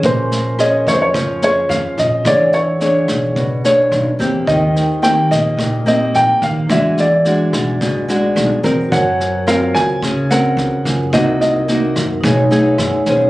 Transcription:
<<
  \new Staff \with { instrumentName = "Grand piano" } { \time 4/4 \key bes \minor \tempo 4 = 108 c''4 ees''8 des''32 c''32 des''8. des''8 f''8 ees''8 | d''8 cis''2. r8 | ees''4 g''8 ees''4 ees''8 g''8 f''8 | e''8 d''2. r8 |
ges''4 f''8 aes''4 ges''4. | ees''8 ees''4 r2 r8 | }
  \new Staff \with { instrumentName = "Vibraphone" } { \time 4/4 \key bes \minor << { r1 | r1 | r1 | r1 |
r1 | r2 r8 fis''8 r4 | } \\ { <des' bes' aes'' c'''>1 | <d' gis' cis'' fis''>1 | <ees' bes' c'' g''>1 | <e' gis' d'' fis''>1 |
<ges' bes' c'' aes''>2.~ <ges' bes' c'' aes''>8 <f' bes' c'' aes''>8 | <ees' bes' c'' ges''>2 <dis' cis'' gis''>2 | } >> }
  \new Staff \with { instrumentName = "Nylon-string guitar" } { \time 4/4 \key bes \minor << { <des' aes' c''>4 <des' aes'>4. <des' aes' c''>4. | <d' gis' cis''>4 <d' gis' cis''>4. <d' gis' cis''>4 <bes c' g'>8~ | <bes c' g'>4 <bes c' g'>4. <bes c' g'>4. | <gis d' fis'>8 r8 <gis d' fis'>4. <gis d' fis'>4 <c' bes'>8~ |
<c' bes'>4 <c' f' bes'>4 r8 <c' bes'>4. | <bes ees' ges'>4 <bes ees' ges'>8 r8 <a dis' gis'>8 <a dis' gis'>4 <cis' gis' c''>8 | } \\ { bes2 f2 | e2 b,2 | ees2 bes,2 | e2 b,2 |
ges2 des2 | c2 b,2 | } >> }
  \new Staff \with { instrumentName = "Upright bass" } { \clef bass \time 4/4 \key bes \minor bes,,4. f,4. f,16 r16 bes,,8 | e,4. b,,4. b,,16 r16 e,8 | ees,4. bes,,4. bes,,16 r16 ees,8 | e,4. b,,4. b,,16 r16 e,8 |
ges,4. des,4. des,16 r16 ges,8 | c,4. ges,8 b,,4 fis,16 r16 b,,8 | }
  \new DrumStaff \with { instrumentName = "Drums" } \drummode { \time 4/4 <bd sn>8 sn8 <ss sn>8 <bd sn>8 <bd ss sn>8 sn8 sn8 <bd sn>8 | <bd ss sn>8 sn8 sn8 <bd ss sn>8 <bd sn>8 sn8 <ss sn>8 <bd sn>8 | <bd sn>8 sn8 <ss sn>8 <bd sn>8 <bd ss sn>8 sn8 sn8 <bd sn>8 | <bd ss sn>8 sn8 sn8 <bd ss sn>8 <bd sn>8 sn8 <ss sn>8 <bd sn>8 |
<bd sn>8 sn8 <ss sn>8 <bd sn>8 <bd ss sn>8 sn8 sn8 <bd sn>8 | <bd ss sn>8 sn8 sn8 <bd ss sn>8 <bd sn>8 sn8 <ss sn>8 <bd sn>8 | }
>>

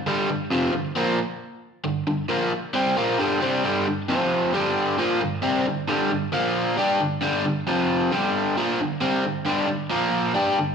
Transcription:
\new Staff \with { instrumentName = "Overdriven electric guitar" } { \clef bass \time 4/4 \key g \minor \tempo 4 = 134 <g, d g>8 <g, d>8 <f, c f>8 <g, d>8 <bes, f bes>8 r4. | <g, d>8 <g, d>8 <bes, f bes>8 r8 <c g c'>8 <bes, f bes>8 <g, d g>8 <c g c'>8 | <g, d g>8 <g, d>8 <f, c f>4 <g, d g>4 <bes, f bes>8 <g, d>8 | <c g c'>8 <g, d>8 <g, d g>8 <g, d>8 <bes, f bes>4 <g d' g'>8 <g, d>8 |
<g, d g>8 <g, d>8 <f, c f>4 <g, d g>4 <bes, f bes>8 <g, d>8 | <c g c'>8 <g, d>8 <g, d g>8 <g, d>8 <bes, f bes>4 <g d' g'>8 <g, d>8 | }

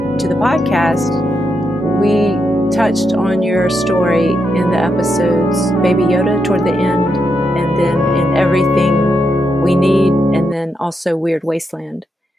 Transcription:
<<
  \new Staff \with { instrumentName = "Trumpet section" } { \time 4/4 \key cis \phrygian \tempo 4 = 68 b'8 cis''8 gis'4 fis'4 r4 | d''8 cis''8 b'8 a'8 gis'8 fis'8 gis'8 a'8 | b'4 cis''2~ cis''8 r8 | }
  \new Staff \with { instrumentName = "French horn section" } { \time 4/4 \key cis \phrygian cis'2 cis'2 | d'1 | cis'1 | }
  \new Staff \with { instrumentName = "Trombone section" } { \clef bass \time 4/4 \key cis \phrygian b2 a2~ | a4 gis2. | gis1 | }
  \new Staff \with { instrumentName = "Trombone" } { \clef bass \time 4/4 \key cis \phrygian eis2 fis2~ | fis2.~ fis8 r8 | eis1 | }
  \new Staff \with { instrumentName = "Tuba" } { \clef bass \time 4/4 \key cis \phrygian gis,,2 a,,4. r8 | b,,1 | cis,1 | }
>>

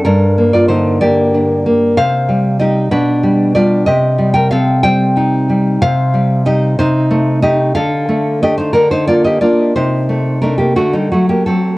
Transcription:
\new Staff \with { instrumentName = "Nylon-string guitar" } { \time 6/8 \key g \minor \tempo 4. = 62 << { <d' bes'>8. <f' d''>16 <ees' c''>8 <g' d''>4. | <c'' f''>4 <g' ees''>8 <d' b'>4 <f' d''>8 | <g' ees''>8. <bes' g''>16 <a' f''>8 <c'' g''>4. | <c'' f''>4 <g' ees''>8 <ees' c''>4 <g' ees''>8 |
<a' f''>4 <g' ees''>16 <ees' c''>16 <d' bes'>16 <ees' c''>16 <f' d''>16 <g' ees''>16 <f' d''>8 | <ees' c''>4 <d' bes'>16 <bes g'>16 <a fis'>16 <g ees'>16 <a fis'>16 <bes g'>16 <c' a'>8 | } \\ { g,8 bes8 d8 bes8 d'8 bes8 | c8 g8 <g ees'>8 b,8 g8 <g d'>8 | c8 g8 c'8 g8 ees'8 g8 | c8 g8 <g ees'>8 c8 a8 <a ees'>8 |
d8 a8 <a d'>8 d8 bes8 <bes d'>8 | c8 a8 <a ees'>8 d8 fis8 fis8 | } >> }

